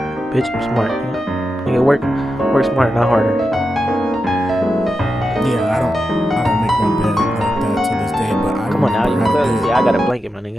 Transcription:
0.00 0.12 D#2 medium
0.00 0.13 G5 medium
0.16 0.41 C4 soft
0.16 0.41 D#4 soft
0.16 0.42 G4 soft
0.41 0.78 F5 medium
0.54 0.86 A#1 medium
0.54 0.86 A#2 medium
0.76 0.91 D#5 medium
0.89 1.15 C4 medium
0.89 1.15 D#4 soft
0.89 1.15 G4 medium
0.89 0.95 D5 medium
1.14 2.36 D#5 medium
1.27 1.59 F#2 medium
1.65 1.90 G#3 soft
1.65 1.90 A#3 soft
1.65 1.90 D#4 soft
1.65 1.90 E4 soft
1.65 1.91 F#4 soft
2.02 2.35 C#2 medium
2.02 2.35 C#3 medium
2.39 2.65 G#3 medium
2.39 2.66 A#3 soft
2.39 2.66 D#4 soft
2.39 2.66 E4 soft
2.39 2.66 F#4 medium
2.39 2.65 C#5 medium
2.63 3.02 D#5 medium
2.78 3.10 B1 medium
3.02 3.40 C#5 medium
3.15 3.40 A#3 soft
3.15 3.40 B3 soft
3.15 3.40 C#4 soft
3.15 3.40 D#4 medium
3.39 3.53 E5 medium
3.52 3.84 F#1 medium
3.52 3.75 F#5 medium
3.76 4.10 G#5 medium
3.88 4.13 A#3 medium
3.88 4.13 B3 medium
3.88 4.13 C#4 medium
3.88 4.13 D#4 medium
4.14 4.19 A#5 medium
4.24 4.56 F#2 medium
4.24 4.48 G#5 medium
4.49 4.87 E5 medium
4.61 4.86 F#3 medium
4.61 4.86 G#3 soft
4.61 4.86 A3 soft
4.61 4.87 B3 soft
4.61 4.87 E4 medium
4.86 5.20 D#5 medium
4.99 5.30 B1 medium
5.22 5.35 F#5 medium
5.36 5.60 A3 medium
5.36 5.60 B3 medium
5.36 5.60 D#4 medium
5.36 5.57 D#5 medium
5.58 5.92 E5 medium
5.72 6.03 E2 medium
5.95 6.32 D#5 medium
6.09 6.33 E3 medium
6.09 6.33 F#3 soft
6.09 6.33 G#3 medium
6.09 6.33 D#4 medium
6.31 6.45 F#5 medium
6.45 6.76 B1 medium
6.45 6.67 A#5 loud
6.69 7.03 B5 loud
6.82 7.07 E3 medium
6.82 7.06 F#3 medium
6.82 7.07 G#3 soft
6.82 7.07 D#4 medium
7.04 7.17 D#6 medium
7.17 7.50 A#1 medium
7.17 7.50 A#2 medium
7.17 7.22 C#6 loud
7.41 7.75 A#5 medium
7.56 7.80 G#3 soft
7.56 7.80 A#3 soft
7.56 7.80 C#4 medium
7.77 8.12 F#5 loud
7.92 8.24 D#2 medium
8.14 8.49 A5 medium
8.30 8.54 G3 soft
8.30 8.55 B3 soft
8.30 8.55 C#4 medium
8.30 8.55 D#4 medium
8.67 8.99 G#2 medium
8.88 9.27 A#5 medium
9.04 9.29 F#3 soft
9.04 9.29 G#3 soft
9.04 9.29 A#3 soft
9.04 9.29 B3 soft
9.04 9.29 C#4 medium
9.25 9.65 B5 loud
9.40 9.73 D#2 medium
9.63 9.76 C#6 medium
9.75 10.03 F#3 medium
9.75 10.03 G#3 medium
9.75 10.01 B5 loud
9.79 10.03 A#3 soft
9.79 10.04 B3 medium
9.79 10.04 C#4 medium
9.99 10.11 G#5 medium

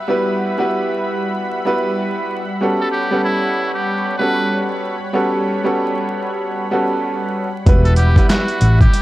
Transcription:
0.00 7.63 G3 medium
0.00 2.58 E5 medium
0.00 7.63 F#5 medium
0.00 7.63 B5 medium
0.08 0.54 G3 loud
0.08 0.54 B3 medium
0.08 0.55 E4 medium
0.08 0.55 F#4 medium
0.08 0.55 B4 loud
0.58 1.59 G3 loud
0.58 1.59 B3 medium
0.58 1.59 E4 loud
0.58 1.60 F#4 medium
0.58 1.60 B4 loud
1.65 2.40 G3 medium
1.65 2.41 B3 medium
1.65 2.41 E4 medium
1.65 2.41 F#4 medium
1.65 2.41 B4 loud
2.61 3.07 G3 medium
2.61 3.07 B3 medium
2.61 3.08 C#4 medium
2.61 3.08 F#4 medium
2.61 3.08 A4 loud
2.61 7.63 C#5 medium
2.81 2.91 A4 medium
2.91 3.20 G4 medium
3.11 4.12 G3 loud
3.11 4.12 B3 medium
3.11 4.12 C#4 medium
3.11 4.13 A4 loud
3.11 4.12 F#5 medium
3.24 3.72 E4 medium
3.74 4.16 G4 medium
4.18 4.94 G3 medium
4.18 4.94 B3 medium
4.18 4.94 C#4 medium
4.18 4.95 F#4 medium
4.18 4.95 A4 loud
4.18 4.66 B4 medium
5.13 5.59 G3 medium
5.13 5.60 B3 medium
5.13 5.60 C#4 medium
5.13 5.60 F#4 medium
5.13 5.61 A4 loud
5.64 6.64 G3 loud
5.64 6.65 B3 medium
5.64 6.65 C#4 medium
5.64 6.65 F#4 medium
5.64 6.66 A4 loud
6.71 7.46 G3 loud
6.71 7.46 B3 medium
6.71 7.47 C#4 medium
6.71 7.47 F#4 medium
6.71 7.47 A4 loud
7.66 8.15 E1 loud
7.66 8.12 G3 medium
7.66 9.02 G3 medium
7.66 8.13 B3 medium
7.66 8.13 E4 medium
7.66 8.13 F#4 medium
7.66 8.13 B4 loud
7.66 9.02 E5 medium
7.66 9.02 F#5 medium
7.66 9.02 B5 medium
7.66 kick loud
7.66 closed hi-hat medium
7.84 7.96 A4 medium
7.84 closed hi-hat soft
7.96 8.26 G4 medium
7.96 closed hi-hat medium
8.16 9.02 G3 loud
8.16 9.02 B3 medium
8.16 9.02 E4 medium
8.16 9.02 B4 loud
8.16 9.02 F#5 medium
8.16 kick medium
8.16 closed hi-hat medium
8.29 8.77 F#4 medium
8.29 snare loud
8.29 clap loud
8.29 closed hi-hat loud
8.48 closed hi-hat soft
8.61 8.86 A1 loud
8.61 closed hi-hat medium
8.81 9.02 G4 medium
8.81 kick loud
8.81 closed hi-hat medium
8.94 closed hi-hat loud

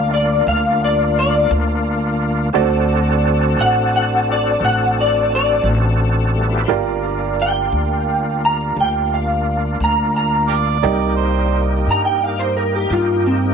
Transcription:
0.00 0.44 D2 loud
0.00 2.50 A#3 medium
0.00 2.50 D4 medium
0.00 2.50 F4 medium
0.00 2.51 A4 medium
0.00 2.51 A#4 medium
0.00 2.51 D5 medium
0.00 0.13 F5 loud
0.14 0.47 D5 loud
0.47 1.46 D2 medium
0.47 0.81 F5 loud
0.84 1.17 D5 medium
1.19 1.51 D5 loud
1.51 2.50 D2 loud
2.53 3.54 D2 loud
2.53 6.43 C4 medium
2.53 6.45 D4 medium
2.53 6.64 F#4 medium
2.53 6.57 A4 medium
2.53 6.64 A4 medium
2.53 6.64 C5 medium
2.53 6.65 D5 medium
3.57 4.57 A1 medium
3.57 3.93 F#5 loud
3.96 4.28 F#5 loud
4.32 4.63 D5 medium
4.61 5.60 A1 medium
4.61 4.96 F#5 loud
5.01 5.32 D5 medium
5.35 5.66 D5 loud
5.64 6.64 A1 loud
6.35 6.60 G3 medium
6.35 6.61 A3 medium
6.42 6.63 B3 medium
6.42 6.64 C4 medium
6.46 6.64 D4 medium
6.46 6.67 E4 medium
6.52 6.65 F4 medium
6.52 6.70 G4 medium
6.58 6.71 A4 medium
6.58 6.73 B4 medium
6.64 10.78 A#3 medium
6.64 10.78 D4 medium
6.64 10.78 F4 medium
6.64 6.74 C5 medium
6.68 7.68 G1 medium
6.68 10.79 F4 medium
6.68 10.80 G4 medium
6.68 10.80 A#4 medium
6.68 10.80 D5 medium
7.42 8.40 G5 medium
7.72 8.72 D2 medium
8.45 8.77 A#5 medium
8.77 9.76 D2 medium
8.77 9.12 G5 medium
9.14 9.79 F5 medium
9.80 10.80 D2 medium
9.80 10.15 A#5 medium
10.16 10.49 A#5 medium
10.48 10.55 G4 medium
10.48 10.56 A#4 medium
10.48 11.16 D5 loud
10.83 11.83 C2 loud
10.83 13.54 A#3 medium
10.83 13.54 D#4 medium
10.83 13.54 G4 medium
10.83 13.54 A#4 medium
10.83 13.54 D5 medium
11.17 11.68 C5 medium
11.87 12.87 G2 medium
11.87 12.05 A#5 medium
12.05 12.23 G5 medium
12.23 12.39 F5 medium
12.39 12.56 C5 medium
12.57 12.75 A#4 medium
12.75 12.91 G4 medium
12.90 13.54 G2 medium
12.90 13.26 F4 medium
13.26 13.54 C4 medium

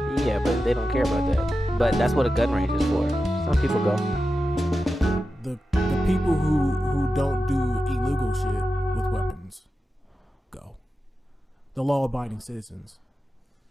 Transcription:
0.00 0.09 C#2 soft
0.00 0.51 G#4 loud
0.17 0.60 B1 medium
0.17 kick soft
0.17 snare medium
0.17 hi-hat pedal medium
0.17 ride medium
0.45 0.59 B3 medium
0.45 0.59 E4 medium
0.45 0.60 F4 medium
0.45 snare medium
0.45 ride medium
0.50 0.93 F#4 medium
0.60 1.03 A1 medium
0.93 1.33 C#4 loud
1.04 1.47 G#1 medium
1.04 kick soft
1.04 snare medium
1.04 hi-hat pedal medium
1.04 ride medium
1.33 kick medium
1.33 ride soft
1.38 1.51 E4 medium
1.48 1.91 F#1 medium
1.48 1.69 A4 loud
1.48 kick soft
1.48 ride medium
1.68 1.78 F4 medium
1.80 2.24 F#4 loud
1.91 2.35 C#2 medium
1.91 2.18 F#3 medium
1.91 2.18 A3 medium
1.91 2.18 E4 medium
1.91 2.19 G#4 medium
1.91 kick soft
1.91 snare medium
1.91 hi-hat pedal medium
1.91 ride medium
2.26 2.39 E4 medium
2.36 2.79 B1 medium
2.36 2.65 C#4 medium
2.36 kick soft
2.36 ride medium
2.69 3.13 D4 medium
2.80 3.23 D2 medium
2.80 3.24 B3 medium
2.80 3.24 D4 medium
2.80 3.24 A4 medium
2.80 3.25 C#5 medium
2.80 kick soft
2.80 snare medium
2.80 hi-hat pedal soft
2.80 ride medium
3.09 3.47 E4 loud
3.09 ride soft
3.24 3.39 F#2 medium
3.24 kick soft
3.24 ride medium
3.40 3.54 E2 soft
3.47 3.55 F4 medium
3.53 3.68 C#2 medium
3.53 4.16 F#4 medium
3.53 kick medium
3.53 ride medium
3.68 4.11 G#2 medium
3.68 4.12 F#3 medium
3.68 4.13 E4 medium
3.68 4.13 G#4 medium
3.68 hi-hat pedal soft
3.98 ride medium
4.13 4.55 C#2 medium
4.13 4.83 F4 medium
4.13 kick soft
4.57 4.84 E2 medium
4.57 snare soft
4.57 hi-hat pedal medium
4.72 snare medium
4.86 4.93 E2 soft
4.86 snare medium
5.01 5.17 F#1 medium
5.01 5.18 F#3 medium
5.01 5.19 A3 medium
5.01 5.19 E4 medium
5.01 5.18 F#4 medium
5.01 5.19 G#4 medium
5.01 kick medium
5.01 snare medium
5.73 9.29 F#1 medium
5.73 9.88 F#3 medium
5.73 9.89 A3 medium
5.73 9.90 E4 medium
5.73 9.30 F#4 medium
5.73 9.91 G#4 medium
5.73 kick medium
5.73 crash medium

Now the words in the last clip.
Yeah, but they don't care about that. But that's what a gun range is for. Some people go. The the people who who don't do illegal shit with weapons go. The law abiding citizens.